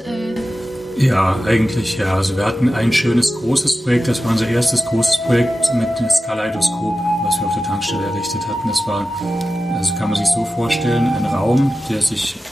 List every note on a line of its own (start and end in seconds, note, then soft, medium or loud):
0.00 1.37 D#2 soft
0.00 0.92 B4 soft
0.06 1.32 F#3 soft
0.06 1.32 D#4 soft
0.06 1.32 F#4 soft
0.90 2.22 A#4 medium
1.34 2.61 D2 soft
1.34 2.61 F3 soft
1.34 2.62 F4 soft
1.34 2.62 G#4 soft
2.22 2.66 A#4 medium
2.65 3.91 D#2 soft
2.65 3.91 F#3 soft
2.65 3.91 D#4 soft
2.65 3.91 F#4 soft
2.65 3.68 G#4 medium
3.94 5.20 E2 soft
3.94 6.56 E5 medium
5.24 6.50 E3 soft
5.24 6.50 B3 soft
5.24 6.50 G#4 soft
6.54 7.82 A#1 soft
6.54 7.85 G#5 medium
7.86 9.17 E3 soft
7.86 9.17 C#4 soft
7.86 9.17 A#4 soft
7.86 9.18 A#5 medium
9.20 10.61 A#1 soft
9.20 10.61 F3 soft
9.20 10.61 D4 soft
9.20 10.61 A#4 soft
9.20 10.17 G5 medium
10.15 10.63 F5 medium
10.64 12.20 D#2 medium
10.64 12.20 D#3 soft
10.64 12.20 C#4 soft
10.64 12.20 A#4 soft
10.64 11.87 G5 medium